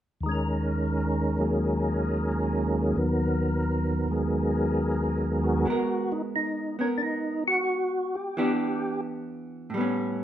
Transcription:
0.21 tonewheel organ D#2 D#3
0.26 tonewheel organ G#3 C#4
0.31 tonewheel organ A#4
1.38 tonewheel organ D#3 F#3 A#3 G#4
2.96 tonewheel organ D#2 D#3 F#3 B3 A#4
4.08 tonewheel organ D#3 G#3 G#4
5.44 tonewheel organ F#4
5.65 hollow-body jazz guitar G#3 B3
5.70 hollow-body jazz guitar A#4
6.12 tonewheel organ D#4
6.36 tonewheel organ D#4
6.79 hollow-body jazz guitar B3 A#4, tonewheel organ C#4
6.98 tonewheel organ D4
7.03 tonewheel organ D#4
7.48 tonewheel organ F#4
8.15 tonewheel organ G4
8.37 hollow-body jazz guitar E3 B3 D4 G4
9.70 hollow-body jazz guitar A2
9.74 hollow-body jazz guitar G3 B3
9.81 hollow-body jazz guitar C#4

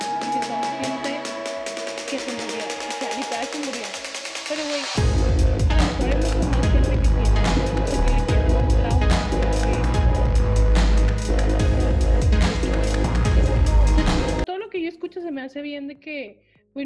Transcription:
Already playing: ambient pad G#5, riser
0.01 string section C#3 B3 E4, ambient pad E4, snare, closed hi-hat
0.06 ambient pad C#5
0.22 snare
0.32 closed hi-hat
0.42 snare, closed hi-hat
0.63 snare, closed hi-hat
0.76 ambient pad B5
0.84 snare, closed hi-hat
1.04 snare, closed hi-hat
1.25 snare, closed hi-hat
1.46 snare, closed hi-hat
1.66 string section G#2 D#3 A#3, ambient pad D#4, snare, closed hi-hat
1.77 snare
1.85 ambient pad A#4, snare
1.98 snare, closed hi-hat
2.08 snare, closed hi-hat
2.16 ambient pad G#5, snare
2.28 snare, closed hi-hat
2.39 snare
2.49 snare, closed hi-hat
2.60 snare
2.70 snare, closed hi-hat
2.80 snare
2.91 snare, closed hi-hat
3.01 snare
3.11 snare, closed hi-hat
3.22 snare
3.32 string section A2 E3 C#4, ambient pad E4, snare, closed hi-hat
3.43 snare
3.53 snare
3.63 snare, closed hi-hat
3.73 ambient pad C#5, snare, closed hi-hat
3.84 snare
3.94 snare, closed hi-hat
4.05 ambient pad A5, snare
4.15 snare, closed hi-hat, reverse cymbal
4.25 snare
4.35 snare, closed hi-hat
4.46 snare
4.56 snare
4.70 snare
4.84 snare
4.97 wobble bass G#1, synth stab G#3 D#4 G#4, string section G#3 D#4 B4, ambient pad D#4, kick, closed hi-hat, crash, sub drop
5.18 closed hi-hat
5.22 ambient pad G#5
5.29 ambient pad B4, kick
5.39 closed hi-hat
5.59 kick, closed hi-hat
5.70 synth stab G#3 D#4 G#4
5.80 snare, clap, closed hi-hat
6.01 wobble bass G#1, closed hi-hat
6.11 finger snap
6.22 closed hi-hat
6.25 closed hi-hat
6.28 finger snap, closed hi-hat
6.42 detuned saw bass A#1, closed hi-hat
6.53 finger snap, closed hi-hat
6.63 synth stab G#3 D#4 G#4, kick, closed hi-hat
6.74 wobble bass A#1
6.84 closed hi-hat
6.94 detuned saw bass G#1, kick
7.04 closed hi-hat
7.25 closed hi-hat
7.36 detuned saw bass G1, synth stab G#3 D#4 G#4
7.46 snare, clap, closed hi-hat
7.56 wobble bass G#1
7.66 closed hi-hat
7.77 finger snap
7.87 closed hi-hat
7.91 closed hi-hat
7.94 detuned saw bass D#1, closed hi-hat
8.08 finger snap, closed hi-hat
8.18 closed hi-hat
8.28 wobble bass G#1, synth stab G#3 D#4 G#4, kick, closed hi-hat
8.49 closed hi-hat
8.60 kick
8.70 closed hi-hat
8.91 kick, closed hi-hat
9.01 synth stab G#3 D#4 G#4
9.11 snare, clap, closed hi-hat
9.32 wobble bass G#1, closed hi-hat
9.43 finger snap
9.53 closed hi-hat
9.56 closed hi-hat
9.59 finger snap, closed hi-hat
9.73 detuned saw bass A#1, closed hi-hat
9.84 finger snap, closed hi-hat
9.94 synth stab G#3 D#4 G#4, kick, closed hi-hat
10.05 wobble bass A#1
10.15 closed hi-hat
10.25 detuned saw bass G#1, kick
10.35 closed hi-hat
10.56 closed hi-hat
10.77 snare, clap, closed hi-hat
10.97 closed hi-hat
11.08 finger snap
11.18 closed hi-hat
11.22 closed hi-hat
11.25 wobble bass G#1, closed hi-hat
11.39 finger snap, closed hi-hat
11.49 closed hi-hat
11.59 wobble bass G#1, synth stab G#3 D#4 G#4, string section G#4, kick, closed hi-hat, ride
11.67 ambient pad A#5
11.80 closed hi-hat
11.91 kick
12.01 closed hi-hat, ride
12.22 kick, closed hi-hat
12.32 synth stab G#3 D#4 G#4
12.42 snare, clap, closed hi-hat, ride
12.63 wobble bass G#1, closed hi-hat
12.74 finger snap
12.84 closed hi-hat, ride
12.87 closed hi-hat
12.90 finger snap, closed hi-hat
13.04 detuned saw bass A#1, closed hi-hat
13.15 finger snap, closed hi-hat
13.25 synth stab G#3 D#4 G#4, kick, closed hi-hat, ride
13.36 wobble bass A#1
13.46 closed hi-hat
13.56 detuned saw bass G#1, kick
13.66 closed hi-hat, ride
13.87 closed hi-hat
13.98 synth stab G#3 D#4 G#4
14.08 snare, clap, closed hi-hat, ride
14.18 wobble bass G#1
14.28 closed hi-hat
14.39 finger snap

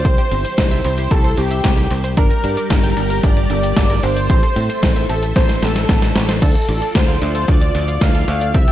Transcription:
Already playing: analog synth lead C5
0.05 fingered electric bass C2, synth arpeggio sound C4, string machine E4 G4 C5, kick, closed hi-hat, cabasa
0.18 synth arpeggio sound G4, closed hi-hat, cabasa
0.31 fingered electric bass G1, synth arpeggio sound C4, open hi-hat
0.45 synth arpeggio sound C5, closed hi-hat, cabasa
0.58 fingered electric bass C2, synth arpeggio sound C4, kick, snare, closed hi-hat, cabasa
0.71 synth arpeggio sound E5, closed hi-hat, cabasa
0.84 fingered electric bass C2, synth arpeggio sound C4, analog synth lead C5, open hi-hat
0.98 synth arpeggio sound G4, closed hi-hat, cabasa
1.11 fingered electric bass C2, synth arpeggio sound C4, analog synth lead A4, kick, closed hi-hat, cabasa
1.24 synth arpeggio sound C5, closed hi-hat, cabasa
1.37 fingered electric bass C2, synth arpeggio sound C4, analog synth lead G4, open hi-hat
1.51 synth arpeggio sound E5, closed hi-hat, cabasa
1.64 fingered electric bass C2, synth arpeggio sound C4, kick, snare, closed hi-hat, cabasa
1.77 synth arpeggio sound G4, closed hi-hat, cabasa
1.91 fingered electric bass C2, synth arpeggio sound C4, open hi-hat
2.04 synth arpeggio sound C5, closed hi-hat, cabasa
2.17 fingered electric bass G1, string machine G3 G4 A#4 D5, synth arpeggio sound D4, analog synth lead A#4, kick, closed hi-hat, cabasa
2.30 synth arpeggio sound A#4, closed hi-hat, cabasa
2.44 fingered electric bass G2, synth arpeggio sound D4, open hi-hat
2.57 synth arpeggio sound D5, closed hi-hat, cabasa
2.70 fingered electric bass G1, synth arpeggio sound D4, analog synth lead A#4, kick, snare, closed hi-hat, cabasa
2.84 synth arpeggio sound G5, closed hi-hat, cabasa
2.97 fingered electric bass G1, synth arpeggio sound D4, open hi-hat
3.10 synth arpeggio sound A#4, closed hi-hat, cabasa
3.23 fingered electric bass G1, synth arpeggio sound D4, analog synth lead D5, kick, closed hi-hat, cabasa
3.37 synth arpeggio sound D5, closed hi-hat, cabasa
3.50 fingered electric bass G1, synth arpeggio sound D4, open hi-hat
3.63 synth arpeggio sound G5, closed hi-hat, cabasa
3.77 fingered electric bass G1, synth arpeggio sound D4, kick, snare, closed hi-hat, cabasa
3.90 synth arpeggio sound A#4, closed hi-hat, cabasa
4.03 fingered electric bass G1, synth arpeggio sound D4, analog synth lead C5, open hi-hat
4.16 synth arpeggio sound D5, closed hi-hat, cabasa
4.30 fingered electric bass A1, string machine A3 A4 C5 E5, synth arpeggio sound C4, kick, closed hi-hat, cabasa
4.43 synth arpeggio sound A4, closed hi-hat, cabasa
4.56 fingered electric bass A2, synth arpeggio sound C4, open hi-hat
4.69 synth arpeggio sound C5, closed hi-hat, cabasa
4.83 fingered electric bass A1, synth arpeggio sound C4, kick, snare, closed hi-hat, cabasa
4.96 synth arpeggio sound E5, closed hi-hat, cabasa
5.09 fingered electric bass A1, synth arpeggio sound C4, analog synth lead A4, open hi-hat
5.23 synth arpeggio sound A4, closed hi-hat, cabasa
5.36 fingered electric bass A1, synth arpeggio sound C4, analog synth lead C5, kick, snare, closed hi-hat, cabasa
5.49 synth arpeggio sound C5, snare, open hi-hat, cabasa
5.62 fingered electric bass A1, synth arpeggio sound C4, analog synth lead A4, snare, open hi-hat
5.76 synth arpeggio sound E5, snare, closed hi-hat, cabasa
5.89 fingered electric bass A1, synth arpeggio sound C4, kick, snare, closed hi-hat, cabasa
6.02 synth arpeggio sound A4, snare, closed hi-hat, cabasa
6.15 fingered electric bass A1, synth arpeggio sound C4, snare, open hi-hat
6.29 synth arpeggio sound C5, snare, closed hi-hat, cabasa
6.42 fingered electric bass D2, synth arpeggio sound D4, string machine F4 D5, analog synth lead A4, kick, closed hi-hat, crash, cabasa
6.55 synth arpeggio sound A4, closed hi-hat, cabasa
6.69 fingered electric bass A1, synth arpeggio sound D4, open hi-hat
6.82 synth arpeggio sound D5, closed hi-hat, cabasa
6.95 fingered electric bass D2, synth arpeggio sound D4, analog synth lead C5, kick, snare, closed hi-hat, cabasa
7.08 synth arpeggio sound F5, closed hi-hat, cabasa
7.22 fingered electric bass D2, synth arpeggio sound D4, open hi-hat
7.35 synth arpeggio sound A4, closed hi-hat, cabasa
7.48 fingered electric bass D2, synth arpeggio sound D4, analog synth lead D5, kick, closed hi-hat, cabasa
7.62 synth arpeggio sound D5, closed hi-hat, cabasa
7.75 fingered electric bass D2, synth arpeggio sound D4, open hi-hat
7.88 synth arpeggio sound F5, closed hi-hat, cabasa
8.01 fingered electric bass D2, synth arpeggio sound D4, analog synth lead F5, kick, snare, closed hi-hat, cabasa
8.15 synth arpeggio sound A4, closed hi-hat, cabasa
8.28 fingered electric bass D2, synth arpeggio sound D4, open hi-hat
8.41 synth arpeggio sound D5, closed hi-hat, cabasa
8.54 fingered electric bass C2, synth arpeggio sound C4, string machine E4 G4 C5, analog synth lead E5, kick, closed hi-hat, cabasa
8.68 synth arpeggio sound G4, closed hi-hat, cabasa

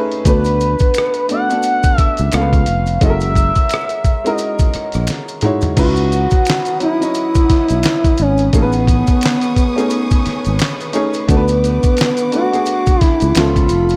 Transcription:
Already playing: upright piano G#3 A3 C#4 D#4 G#4 B4 C#5 E5 G#5 A5
0.12 closed hi-hat
0.25 fretless electric bass D2, upright piano A3 B3 D4 F#4 B4, analog synth lead B4, kick, closed hi-hat, maracas
0.45 closed hi-hat, maracas
0.61 closed hi-hat, maracas
0.79 muted fretless electric bass stroke, kick, closed hi-hat, maracas
0.94 finger snap, closed hi-hat, maracas
0.98 cross-stick
1.14 closed hi-hat, maracas
1.28 upright piano A3 B3 D4 F#4 D5, analog synth lead F#5, closed hi-hat, maracas
1.48 upright piano A3 B3 D4 F#4 A4, closed hi-hat, maracas
1.63 closed hi-hat, maracas
1.83 kick, closed hi-hat, maracas
1.98 analog synth lead E5, muted fretless electric bass stroke, kick, cross-stick, closed hi-hat, maracas
2.17 fretless electric bass C#2, closed hi-hat, maracas
2.32 fretless electric bass C#2, upright piano A3 B3 C#4 F4 A4, analog synth lead F5, finger snap, cross-stick, closed hi-hat, maracas
2.41 upright piano B4
2.53 kick, closed hi-hat, maracas
2.66 fretless electric bass F1, closed hi-hat, maracas
2.86 closed hi-hat, maracas
3.01 fretless electric bass F#1, upright piano G#3 C#4 E4 F#4 A4, analog synth lead E5, kick, closed hi-hat, maracas
3.10 upright piano A#4
3.21 closed hi-hat, maracas
3.35 kick, closed hi-hat, maracas
3.55 muted fretless electric bass stroke, kick, closed hi-hat, maracas
3.69 finger snap, closed hi-hat, maracas
3.74 cross-stick
3.89 closed hi-hat, maracas
4.04 kick, closed hi-hat, maracas
4.24 upright piano G#3 C#4 E4 F#4 A#4, closed hi-hat, maracas
4.31 analog synth lead D#5
4.38 closed hi-hat, maracas
4.59 kick, closed hi-hat, maracas
4.74 muted fretless electric bass stroke, cross-stick, closed hi-hat, maracas
4.92 fretless electric bass A#1, cross-stick, closed hi-hat, maracas
5.07 finger snap, snare, closed hi-hat, maracas
5.28 closed hi-hat, maracas
5.41 upright piano G#3 D#4 E4 F#4 C#5, closed hi-hat, mid tom, maracas
5.61 closed hi-hat, floor tom, maracas
5.76 fretless electric bass C#2, upright piano F#3 C#4 D#4 E4 B4, analog synth lead F#4, string section B4 F#5 D#6, kick, closed hi-hat, crash, maracas
5.96 closed hi-hat, maracas
6.12 closed hi-hat, maracas
6.31 muted fretless electric bass stroke, kick, closed hi-hat, maracas
6.45 finger snap, closed hi-hat, maracas
6.50 snare, clap
6.65 closed hi-hat, maracas
6.80 upright piano F#3 C#4 D#4 E4 F#4, analog synth lead E4, closed hi-hat, maracas
7.00 upright piano F#3 C#4 E4 C#5 D#5, closed hi-hat, maracas
7.15 closed hi-hat, maracas
7.35 kick, closed hi-hat, maracas
7.50 muted fretless electric bass stroke, kick, snare, closed hi-hat, maracas
7.68 fretless electric bass B1, closed hi-hat, maracas
7.83 finger snap, snare, clap, closed hi-hat, maracas
8.04 kick, closed hi-hat, maracas
8.18 fretless electric bass G#1, analog synth lead C#4, closed hi-hat, maracas
8.38 closed hi-hat, maracas
8.53 fretless electric bass A1, upright piano A3 C#4 D#4 G#4 A4, analog synth lead B3, string section G#5 C#6 D#6, kick, closed hi-hat, maracas
8.62 upright piano B4
8.72 closed hi-hat, maracas
8.87 kick, closed hi-hat, maracas
9.07 muted fretless electric bass stroke, kick, closed hi-hat, maracas
9.21 finger snap, closed hi-hat, maracas
9.26 snare, clap
9.41 closed hi-hat, maracas
9.56 kick, closed hi-hat, maracas
9.76 upright piano A3 C#4 D#4 G#4 C#5, closed hi-hat, maracas
9.90 closed hi-hat, maracas
10.11 kick, closed hi-hat, maracas
10.26 muted fretless electric bass stroke, snare, closed hi-hat, maracas
10.45 fretless electric bass G#1, closed hi-hat, maracas
10.59 finger snap, snare, clap, closed hi-hat, maracas
10.80 closed hi-hat, maracas
10.93 upright piano A3 C#4 D#4 G#4 C#5, closed hi-hat, maracas
11.14 closed hi-hat, maracas
11.28 fretless electric bass D2, upright piano A3 B3 D4 F#4 A4, string section F#5 D6, kick, closed hi-hat, maracas
11.32 analog synth lead B3
11.37 upright piano B4
11.48 closed hi-hat, maracas
11.64 closed hi-hat, maracas
11.83 kick, closed hi-hat, maracas
11.97 finger snap, closed hi-hat, maracas
12.01 snare, clap
12.17 closed hi-hat, maracas
12.31 upright piano A3 B3 D4 F#4 B4, analog synth lead F#4, closed hi-hat, maracas
12.51 upright piano A3 B3 D4 F#4 G#4, closed hi-hat, maracas
12.66 closed hi-hat, maracas
12.86 kick, closed hi-hat, maracas
13.01 analog synth lead E4, muted fretless electric bass stroke, kick, snare, closed hi-hat, maracas
13.20 fretless electric bass C#2, closed hi-hat, maracas
13.35 fretless electric bass C#2, upright piano F3 B3 C#4 A4 E5, string section F4 A4 B5, analog synth lead F4, finger snap, snare, clap, closed hi-hat, maracas
13.56 kick, closed hi-hat, maracas
13.69 fretless electric bass F1, closed hi-hat, maracas
13.89 closed hi-hat, maracas

